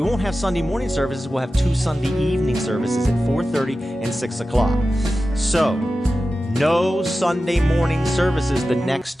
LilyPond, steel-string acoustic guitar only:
\new Staff \with { instrumentName = "Steel-string acoustic guitar" } { \time 3/4 \key b \minor \tempo 4 = 120 << { ais8 cis'8 ais8 cis'4. | cis'8 fis'4 d'4. | <fis ais cis' ais'>8 ais'4 cis'4. | <g a d' a'>8 a'4 d'4 a'8 |
ais8 ais'4 cis'4 ais'8 | b8 fis'4 fis'4. | } \\ { fis,4 fis4 g,8 ais,8 | b,4 fis4 cis8 b,8 | ais,4 fis4 b,8 ais,8 | g,4 g4 g4 |
fis,4 fis4 fis4 | b,4 fis4 cis8 b,8 | } >> }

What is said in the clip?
won't have Sunday morning services. We'll have two Sunday evening services at 4.30 and 6 o'clock. So, no Sunday morning services the next